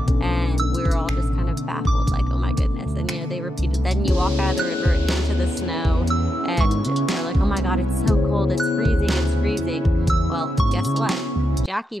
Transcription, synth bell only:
0.00 0.62 D6 loud
0.60 1.89 E6 medium
1.87 3.55 D6 medium
4.59 6.13 F#6 loud
6.10 6.61 E6 loud
6.61 7.55 C#6 medium
8.60 10.13 F#6 loud
10.10 10.60 E6 loud
10.60 11.55 C#6 medium

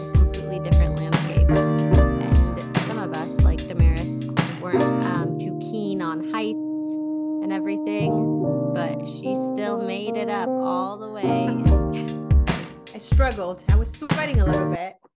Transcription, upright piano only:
0.00 0.21 D#3 medium
0.00 0.22 A#3 medium
0.00 0.24 G4 medium
0.00 0.25 D5 medium
1.49 1.89 D#3 medium
1.49 1.90 A#3 medium
1.53 1.91 G4 medium
1.53 1.93 D5 loud
1.91 3.45 C3 medium
1.91 3.46 A#3 medium
1.96 3.48 D#4 medium
1.96 3.49 D5 loud
4.73 5.13 C3 medium
4.73 5.14 A#3 medium
4.78 5.16 D#4 medium
4.78 5.17 D5 medium
5.15 6.69 D#3 medium
5.15 6.71 A#3 medium
5.19 6.72 G4 medium
5.19 6.73 D5 medium
7.99 8.39 D#3 medium
7.99 8.40 A#3 medium
8.04 8.41 G4 medium
8.04 8.42 F5 medium
8.40 9.94 C3 medium
8.40 9.95 A#3 medium
8.44 9.96 D#3 medium
8.44 9.97 D5 medium
11.23 11.63 C3 medium
11.23 11.64 A#3 medium
11.28 11.65 D#4 medium
11.28 11.66 F5 medium
11.65 13.19 D#3 medium
11.65 13.20 A#3 medium
11.69 13.21 G4 medium
11.69 13.22 D5 medium
14.46 14.76 D#3 medium
14.46 14.76 A#3 medium
14.51 14.76 G4 medium
14.51 14.76 D5 medium

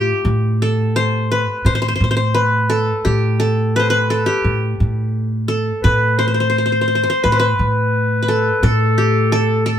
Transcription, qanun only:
0.00 0.57 F4 medium
0.00 1.18 G4 medium
0.62 1.79 A4 medium
0.96 1.38 C5 medium
1.31 1.72 B4 medium
1.66 1.75 C5 medium
1.75 1.81 C5 medium
1.82 1.88 C5 medium
1.88 1.95 C5 medium
1.96 2.03 C5 medium
2.04 2.10 C5 medium
2.11 2.16 C5 medium
2.17 2.40 C5 medium
2.34 3.44 B4 medium
2.70 3.39 A4 medium
3.05 4.26 G4 medium
3.40 4.10 A4 medium
3.76 3.86 B4 medium
3.76 3.96 C5 medium
3.90 4.99 B4 medium
4.10 5.27 A4 medium
4.26 5.52 G4 medium
5.48 6.65 A4 medium
5.84 6.25 B4 medium
6.19 6.27 C5 medium
6.28 6.34 C5 medium
6.34 6.40 C5 medium
6.40 6.49 C5 medium
6.50 6.58 C5 medium
6.58 6.65 C5 medium
6.66 6.72 C5 medium
6.72 6.81 C5 soft
6.81 6.87 C5 medium
6.88 6.95 C5 soft
6.95 7.03 C5 medium
7.03 7.09 C5 medium
7.10 7.30 C5 medium
7.24 7.38 B4 medium
7.32 7.46 C5 medium
7.40 8.22 B4 medium
8.22 9.32 B4 medium
8.28 8.63 A4 medium
8.63 9.32 A4 medium
8.98 9.78 G4 medium
9.32 9.65 A4 medium
9.66 9.78 A4 medium

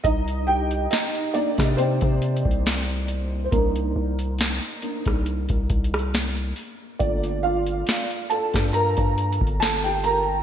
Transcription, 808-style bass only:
0.05 0.88 C2 loud
1.58 2.00 C3 loud
2.02 2.44 C3 loud
2.45 3.48 C2 loud
3.52 3.94 C2 loud
3.96 4.60 C2 loud
5.06 5.48 C2 loud
5.50 5.69 C2 loud
5.70 6.53 C2 loud
7.00 7.84 G1 loud
8.54 8.96 G2 loud
8.98 9.39 G2 loud
9.41 10.42 G1 loud

